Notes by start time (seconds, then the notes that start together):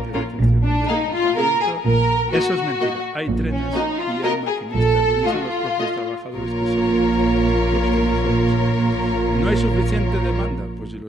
0.14 A#1 A#3 C#4 F4 A#4
0.39 A#1 A#2
0.64 D4
0.88 A#3 D#4 G#4 F5
1.13 F4
1.37 A#3 G#4 A#4 F5
1.61 G#4
1.85 A#1 A#2 A#4
2.33 A#3 F#4 D#5
2.80 A#3 F#4 D#5
3.27 A#1 A#2
3.51 C#4
3.74 A#3 D#4 F#4 D#5
3.99 F4
4.23 A#3 F#4 A#4 D#5
4.47 G#4
4.72 A#1 A#2 A4
5.25 A3 F4 D#5
5.32 F#4
5.41 F4
5.79 A3 F4 D#5
6.35 A#1 A#2 A#3 F4 A#4 C#5